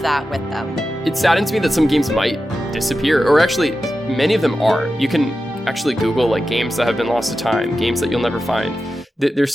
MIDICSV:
0, 0, Header, 1, 6, 480
1, 0, Start_track
1, 0, Tempo, 869565
1, 1382, Time_signature, 4, 2, 24, 8
1, 4996, End_track
2, 0, Start_track
2, 0, Title_t, "Nylon-string guitar"
2, 0, Program_c, 0, 24
2, 0, Note_on_c, 0, 76, 94
2, 422, Note_off_c, 0, 76, 0
2, 429, Note_on_c, 0, 76, 102
2, 1123, Note_off_c, 0, 76, 0
2, 1157, Note_on_c, 0, 74, 85
2, 1608, Note_off_c, 0, 74, 0
2, 1875, Note_on_c, 0, 72, 102
2, 2113, Note_off_c, 0, 72, 0
2, 2116, Note_on_c, 0, 74, 108
2, 2590, Note_off_c, 0, 74, 0
2, 2592, Note_on_c, 0, 70, 91
2, 3285, Note_off_c, 0, 70, 0
2, 3315, Note_on_c, 0, 69, 92
2, 3788, Note_off_c, 0, 69, 0
2, 3791, Note_on_c, 0, 67, 88
2, 4150, Note_off_c, 0, 67, 0
2, 4152, Note_on_c, 0, 65, 77
2, 4845, Note_off_c, 0, 65, 0
2, 4996, End_track
3, 0, Start_track
3, 0, Title_t, "French horn section"
3, 0, Program_c, 1, 60
3, 0, Note_on_c, 1, 67, 95
3, 165, Note_off_c, 1, 67, 0
3, 186, Note_on_c, 1, 67, 98
3, 407, Note_off_c, 1, 67, 0
3, 426, Note_on_c, 1, 67, 113
3, 1362, Note_off_c, 1, 67, 0
3, 1390, Note_on_c, 1, 67, 117
3, 2655, Note_off_c, 1, 67, 0
3, 2827, Note_on_c, 1, 62, 84
3, 3283, Note_off_c, 1, 62, 0
3, 3301, Note_on_c, 1, 64, 104
3, 4262, Note_off_c, 1, 64, 0
3, 4269, Note_on_c, 1, 60, 81
3, 4985, Note_off_c, 1, 60, 0
3, 4996, End_track
4, 0, Start_track
4, 0, Title_t, "Steel-string acoustic guitar"
4, 0, Program_c, 2, 25
4, 0, Note_on_c, 2, 55, 56
4, 0, Note_on_c, 2, 60, 57
4, 0, Note_on_c, 2, 64, 58
4, 0, Note_on_c, 2, 72, 54
4, 418, Note_off_c, 2, 55, 0
4, 418, Note_off_c, 2, 60, 0
4, 420, Note_on_c, 2, 55, 53
4, 423, Note_off_c, 2, 64, 0
4, 424, Note_on_c, 2, 60, 64
4, 425, Note_off_c, 2, 72, 0
4, 430, Note_on_c, 2, 64, 63
4, 431, Note_on_c, 2, 72, 61
4, 897, Note_off_c, 2, 55, 0
4, 898, Note_off_c, 2, 60, 0
4, 899, Note_on_c, 2, 55, 66
4, 903, Note_off_c, 2, 64, 0
4, 905, Note_on_c, 2, 60, 57
4, 907, Note_off_c, 2, 72, 0
4, 910, Note_on_c, 2, 64, 67
4, 914, Note_on_c, 2, 72, 64
4, 1378, Note_on_c, 2, 46, 81
4, 1384, Note_off_c, 2, 60, 0
4, 1384, Note_on_c, 2, 50, 89
4, 1386, Note_off_c, 2, 64, 0
4, 1387, Note_off_c, 2, 55, 0
4, 1388, Note_off_c, 2, 72, 0
4, 1389, Note_on_c, 2, 55, 73
4, 1392, Note_on_c, 2, 62, 86
4, 1396, Note_on_c, 2, 67, 80
4, 1400, Note_on_c, 2, 70, 93
4, 2337, Note_off_c, 2, 55, 0
4, 2339, Note_off_c, 2, 62, 0
4, 2339, Note_on_c, 2, 55, 55
4, 2340, Note_off_c, 2, 46, 0
4, 2343, Note_off_c, 2, 50, 0
4, 2346, Note_on_c, 2, 62, 58
4, 2348, Note_off_c, 2, 70, 0
4, 2349, Note_off_c, 2, 67, 0
4, 2351, Note_on_c, 2, 67, 61
4, 2355, Note_on_c, 2, 70, 60
4, 2813, Note_off_c, 2, 62, 0
4, 2815, Note_off_c, 2, 55, 0
4, 2817, Note_on_c, 2, 55, 61
4, 2820, Note_on_c, 2, 62, 65
4, 2822, Note_off_c, 2, 70, 0
4, 2823, Note_off_c, 2, 67, 0
4, 2825, Note_on_c, 2, 67, 60
4, 2828, Note_on_c, 2, 70, 67
4, 3295, Note_off_c, 2, 55, 0
4, 3300, Note_on_c, 2, 45, 84
4, 3301, Note_off_c, 2, 62, 0
4, 3302, Note_on_c, 2, 52, 81
4, 3302, Note_on_c, 2, 55, 82
4, 3303, Note_off_c, 2, 67, 0
4, 3305, Note_off_c, 2, 70, 0
4, 3305, Note_on_c, 2, 60, 94
4, 3305, Note_on_c, 2, 64, 84
4, 3308, Note_on_c, 2, 69, 82
4, 3772, Note_off_c, 2, 55, 0
4, 3779, Note_on_c, 2, 55, 60
4, 3780, Note_off_c, 2, 60, 0
4, 3780, Note_off_c, 2, 64, 0
4, 3781, Note_off_c, 2, 45, 0
4, 3782, Note_off_c, 2, 52, 0
4, 3782, Note_on_c, 2, 60, 63
4, 3787, Note_on_c, 2, 64, 55
4, 3788, Note_off_c, 2, 69, 0
4, 3790, Note_on_c, 2, 69, 58
4, 4249, Note_off_c, 2, 55, 0
4, 4252, Note_on_c, 2, 57, 53
4, 4256, Note_off_c, 2, 60, 0
4, 4259, Note_on_c, 2, 60, 56
4, 4260, Note_off_c, 2, 64, 0
4, 4262, Note_on_c, 2, 65, 56
4, 4263, Note_off_c, 2, 69, 0
4, 4265, Note_on_c, 2, 69, 56
4, 4730, Note_off_c, 2, 57, 0
4, 4732, Note_on_c, 2, 57, 71
4, 4735, Note_off_c, 2, 60, 0
4, 4737, Note_on_c, 2, 60, 64
4, 4740, Note_off_c, 2, 65, 0
4, 4742, Note_on_c, 2, 65, 72
4, 4745, Note_off_c, 2, 69, 0
4, 4747, Note_on_c, 2, 69, 64
4, 4996, Note_off_c, 2, 57, 0
4, 4996, Note_off_c, 2, 60, 0
4, 4996, Note_off_c, 2, 65, 0
4, 4996, Note_off_c, 2, 69, 0
4, 4996, End_track
5, 0, Start_track
5, 0, Title_t, "String section"
5, 0, Program_c, 3, 48
5, 0, Note_on_c, 3, 48, 71
5, 0, Note_on_c, 3, 60, 70
5, 0, Note_on_c, 3, 64, 65
5, 0, Note_on_c, 3, 67, 64
5, 1360, Note_off_c, 3, 67, 0
5, 1366, Note_off_c, 3, 48, 0
5, 1368, Note_off_c, 3, 60, 0
5, 1368, Note_off_c, 3, 64, 0
5, 1381, Note_on_c, 3, 62, 70
5, 1383, Note_on_c, 3, 46, 83
5, 1384, Note_on_c, 3, 67, 80
5, 1386, Note_on_c, 3, 58, 74
5, 3282, Note_off_c, 3, 62, 0
5, 3284, Note_off_c, 3, 46, 0
5, 3285, Note_off_c, 3, 58, 0
5, 3294, Note_on_c, 3, 57, 66
5, 3295, Note_on_c, 3, 45, 73
5, 3297, Note_on_c, 3, 60, 68
5, 4241, Note_off_c, 3, 67, 0
5, 4249, Note_off_c, 3, 45, 0
5, 4249, Note_off_c, 3, 57, 0
5, 4253, Note_on_c, 3, 41, 70
5, 4255, Note_on_c, 3, 69, 76
5, 4258, Note_on_c, 3, 53, 58
5, 4996, Note_off_c, 3, 41, 0
5, 4996, Note_off_c, 3, 53, 0
5, 4996, Note_off_c, 3, 60, 0
5, 4996, Note_off_c, 3, 69, 0
5, 4996, End_track
6, 0, Start_track
6, 0, Title_t, "Grand piano"
6, 0, Program_c, 4, 0
6, 0, Control_c, 4, 64, 127
6, 0, Note_on_c, 4, 36, 70
6, 0, Note_on_c, 4, 43, 51
6, 0, Note_on_c, 4, 55, 65
6, 171, Note_off_c, 4, 43, 0
6, 179, Note_on_c, 4, 43, 53
6, 421, Note_on_c, 4, 52, 59
6, 651, Note_off_c, 4, 43, 0
6, 659, Note_on_c, 4, 43, 52
6, 881, Note_off_c, 4, 55, 0
6, 902, Note_on_c, 4, 48, 61
6, 1129, Note_off_c, 4, 43, 0
6, 1138, Note_on_c, 4, 43, 59
6, 1356, Note_off_c, 4, 36, 0
6, 1359, Note_off_c, 4, 52, 0
6, 1368, Note_off_c, 4, 48, 0
6, 1373, Note_off_c, 4, 43, 0
6, 1380, Note_on_c, 4, 46, 69
6, 1384, Note_on_c, 4, 34, 65
6, 1390, Control_c, 4, 64, 0
6, 1481, Control_c, 4, 64, 127
6, 1629, Note_on_c, 4, 55, 57
6, 1866, Note_on_c, 4, 67, 65
6, 2099, Note_off_c, 4, 55, 0
6, 2107, Note_on_c, 4, 55, 49
6, 2339, Note_on_c, 4, 62, 59
6, 2567, Note_off_c, 4, 55, 0
6, 2575, Note_on_c, 4, 55, 52
6, 2802, Note_off_c, 4, 67, 0
6, 2819, Note_on_c, 4, 58, 58
6, 3048, Note_off_c, 4, 55, 0
6, 3057, Note_on_c, 4, 55, 57
6, 3278, Note_off_c, 4, 62, 0
6, 3279, Note_off_c, 4, 46, 0
6, 3281, Note_off_c, 4, 34, 0
6, 3286, Note_off_c, 4, 58, 0
6, 3292, Note_off_c, 4, 55, 0
6, 3296, Note_on_c, 4, 45, 67
6, 3298, Note_on_c, 4, 33, 63
6, 3309, Control_c, 4, 64, 0
6, 3412, Control_c, 4, 64, 127
6, 3534, Note_on_c, 4, 52, 56
6, 3775, Note_on_c, 4, 60, 65
6, 4009, Note_off_c, 4, 52, 0
6, 4017, Note_on_c, 4, 52, 47
6, 4237, Note_off_c, 4, 45, 0
6, 4238, Note_off_c, 4, 33, 0
6, 4244, Note_off_c, 4, 60, 0
6, 4252, Note_off_c, 4, 52, 0
6, 4257, Note_on_c, 4, 29, 59
6, 4259, Note_on_c, 4, 41, 68
6, 4268, Control_c, 4, 64, 0
6, 4380, Control_c, 4, 64, 127
6, 4492, Note_on_c, 4, 48, 52
6, 4736, Note_on_c, 4, 57, 67
6, 4976, Note_off_c, 4, 48, 0
6, 4996, Note_off_c, 4, 29, 0
6, 4996, Note_off_c, 4, 41, 0
6, 4996, Note_off_c, 4, 57, 0
6, 4996, End_track
0, 0, End_of_file